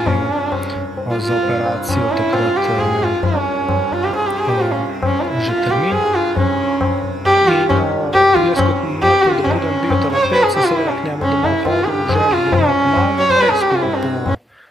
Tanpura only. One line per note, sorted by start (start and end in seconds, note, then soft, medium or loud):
0.00 0.85 C2 medium
0.00 1.42 G2 medium
0.00 0.28 C3 medium
0.28 1.98 C3 medium
0.85 3.10 C2 medium
1.42 3.66 G2 medium
1.98 2.55 C3 medium
2.55 4.25 C3 medium
3.11 5.35 C2 medium
3.67 5.92 G2 medium
4.25 4.80 C3 medium
4.80 6.49 C3 medium
5.35 7.59 C2 medium
5.93 8.13 G2 medium
6.49 7.05 C3 medium
7.05 8.69 C3 medium
7.59 11.11 C2 medium
8.13 9.47 G2 medium
8.69 9.25 C3 medium
9.25 10.01 C3 medium
9.47 11.66 G2 medium
10.01 10.56 C3 medium
10.56 12.20 C3 medium
11.11 13.29 C2 medium
11.66 13.83 G2 medium
12.20 12.75 C3 medium
12.75 14.35 C3 medium
13.30 14.35 C2 medium
13.84 14.35 G2 medium